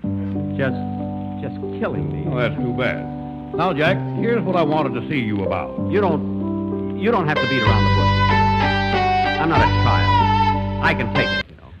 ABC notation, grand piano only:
X:1
M:6/8
L:1/8
Q:3/8=63
K:G
V:1 name="Grand piano"
G,, D, B, D2 G | D,, D, B, D2 G | C, G, E G2 c | G,, G, E G2 c |
G, D G, D G, D | D, D G, D G, D |]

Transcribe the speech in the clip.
Just, just killing me. Oh, that's too bad. Now, Jack, here's what I wanted to see you about. You don't, you don't have to beat around the bush, Mr. Mortimer. I'm not a child. I can take it, you know.